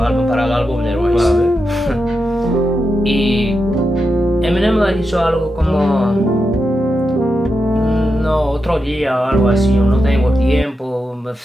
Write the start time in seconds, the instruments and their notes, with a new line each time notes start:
Already playing: grand piano A#2 D4 F4 A4
0.00 upright bass A#1
0.07 trombone C4
0.55 trombone C#4
0.67 trombone D4
0.99 trombone F4
1.24 upright bass D2
1.56 upright bass G1
1.61 trombone D4
1.86 upright bass F1
1.92 trombone A#3
2.44 grand piano F3 C4
2.51 trombone C4, grand piano D#4 G4
2.85 trombone G#3
3.44 trombone G3
3.67 grand piano G#3 C4
3.73 upright bass A#1, trombone F3, grand piano D4
3.78 grand piano F4
4.68 grand piano G4
4.91 grand piano G#4
5.12 grand piano A#4
5.33 grand piano C5
5.60 upright bass D#2
5.64 trombone G3
6.16 grand piano A#2 G3
6.23 trombone A3, grand piano D4 F4
6.53 upright bass E2, trombone C4
7.12 grand piano C4 D#4 G4
7.18 trombone A#3
7.45 upright bass A#1
7.49 trombone A3
9.00 muted upright bass stroke
9.32 upright bass C2, grand piano A#2 G3 D#4, trombone G3
9.95 trombone A3
10.26 trombone C4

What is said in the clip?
álbum, para el álbum de Royce. Vale. Y Eminem le ha dicho algo como, no, otro día o algo así, o no tengo tiempo,